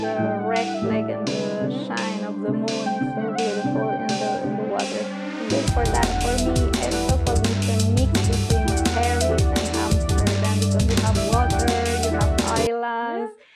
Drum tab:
HH |------o-------o-|------o-------o-|------o-------o-|------o-------o-|
SH |----------------|----------------|----------------|----------------|
SD |----------------|----------------|----------------|----------------|
BD |----------------|----------------|----------------|----------------|

HH |x-x-x-o-x-x-x-o-|x-x-x-o-x-x-x-o-|x-x-x-o-x-x-x-o-|x-x-x-o-x-x-x-o-|
SH |x--xx---x-x-xxx-|x--xx---x-x-xxx-|x--xx---x-x-xxx-|xx-xx---xxx-xxx-|
SD |----o-------o---|----o-------o---|----o-------o---|----o------oo---|
BD |o-o-------o-----|o-o-------o--o--|o-o-------o-----|o-o-------o--o--|

HH |x-x-x-o-x-x-x-o-|
SH |x--xx---x-x-xxx-|
SD |----o-------o---|
BD |o-o-------o-----|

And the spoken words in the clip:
the reflect and the Mm. shine of the moon. is so Yeah. beautiful in the in the water. So Mm. it's for that. For me, uh, Stockholm is a mix between Paris and Amsterdam because you have water, you have islands,